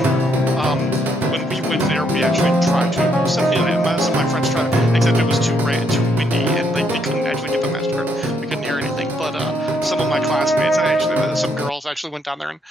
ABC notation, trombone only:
X:1
M:4/4
L:1/16
Q:1/4=103
K:Bbm
V:1 name="Trombone"
=E2 z8 z2 C4 | C2 D2 E D2 E F E2 D C4 | B,12 z2 A, B, | C4 z2 D2 B,2 A, B, C2 D2 |
E12- E2 =A, B, |]